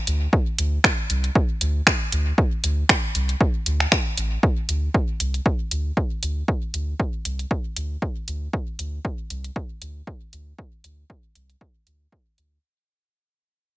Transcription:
0.07 D2, closed hi-hat
0.33 kick
0.58 D2, closed hi-hat
0.84 finger snap, kick
1.10 C2, closed hi-hat
1.24 closed hi-hat
1.35 kick
1.61 D2, closed hi-hat
1.87 finger snap, kick
2.12 D2, closed hi-hat
2.38 kick
2.64 D2, closed hi-hat
2.89 finger snap, kick
3.15 C2, closed hi-hat
3.29 closed hi-hat
3.41 kick
3.66 D2, closed hi-hat
3.80 finger snap
3.92 finger snap, kick
4.17 A1, closed hi-hat
4.43 kick
4.69 D2, closed hi-hat
4.94 kick
5.20 C2, closed hi-hat
5.34 closed hi-hat
5.46 kick
5.71 D2, closed hi-hat
5.97 kick
6.23 D2, closed hi-hat
6.48 kick
6.74 D2, closed hi-hat
7.00 kick
7.25 C2, closed hi-hat
7.39 closed hi-hat
7.51 kick
7.76 D2, closed hi-hat
8.02 kick
8.28 D2, closed hi-hat
8.53 kick
8.79 D2, closed hi-hat
9.05 kick
9.30 C2, closed hi-hat
9.44 closed hi-hat
9.56 kick
9.82 D2, closed hi-hat
10.07 kick
10.33 D2, closed hi-hat
10.59 kick
10.84 D2, closed hi-hat
11.10 kick
11.35 C2, closed hi-hat
11.50 closed hi-hat
11.61 kick
11.87 D2, closed hi-hat
12.12 kick
12.38 D2, closed hi-hat

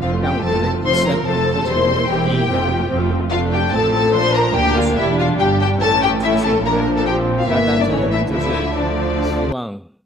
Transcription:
0.01 F1 F2 F3 C4 F4 F5
0.13 A3 F4
0.23 F3 C4 G4 G5
0.33 A3 F4
0.42 F1 F2 F3 C4 A4 A5
0.55 A3 F4
0.63 F3 C4 A4 A5
0.74 A3 F4
0.84 F1 F2 F3 C4 C5 C6
0.95 A3 F4
1.05 F3 C4 A#4 A#5
1.15 A3 F4
1.25 F1 F2 F3 C4 A4 A5
1.35 A3 F4
1.45 F3 C4
1.57 A3 F4
1.66 E1 E2 G3 C4 C5 C6
1.76 A#3 E4
1.86 G3 C4
1.97 A#3 E4
2.07 E1 E2 G3 C4 G4 G5
2.17 A#3 E4
2.27 G3 C4
2.39 A#3 E4
2.49 F1 F2 F3 C4
2.60 A3 F4
2.69 F3 C4
2.79 A3 F4
2.90 F1 F2 F3 C4
2.99 A3 F4
3.10 F3 C4
3.20 A3 F4
3.32 F1 F2 A3 D4 F4 F5
3.52 G4 G5
3.73 A1 A2 F3 C4 A4 A5
3.94 A4 A5
4.13 A#1 A#2 F3 D4 C5 C6
4.35 A#4 A#5
4.54 D2 A#3 D4 G4 G5
4.76 F4 F5
4.96 E1 E2 G3 E4 E5
5.19 F4 F5
5.38 G1 G2 G4 G5
5.61 G4 G5
5.79 A1 A2 E3 C#4 A4 A5
6.01 G4 G5
6.22 A3 C#4 E4 E5
6.44 A4 A5
6.63 A#1 A#2 F3 D4 A#4 A#5
6.96 A4 A5
7.05 C4 G4 G5
7.39 F4 F5
7.46 G1 G2 E3 A#3 E4 E5
7.80 D4 D5
7.88 A1 A2 E3 A3 C#4 C#5
8.11 E4 E5
8.31 D2 D3 F3 A3 E4 E5
8.75 F3 A3 D4 D5

